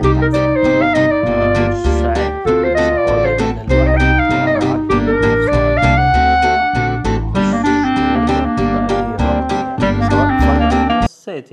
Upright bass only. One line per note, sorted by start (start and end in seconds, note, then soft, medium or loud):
0.01 0.50 C2 medium
0.62 1.11 G1 medium
1.23 1.72 G1 medium
1.84 2.33 D2 medium
2.45 2.94 D2 medium
3.06 3.55 A1 medium
3.67 4.17 C2 medium
4.29 4.78 G1 medium
4.90 5.14 G1 medium
5.21 5.47 A1 medium
5.52 5.78 A#1 medium
5.82 6.08 C2 medium
6.13 6.61 D2 medium
6.73 6.99 A#1 medium
7.04 7.30 A1 medium
7.34 7.83 G1 medium
7.96 8.45 D2 medium
8.57 9.06 G1 medium
9.18 9.67 D2 medium
9.78 10.27 G1 medium
10.39 10.88 D2 medium
11.00 11.07 G1 medium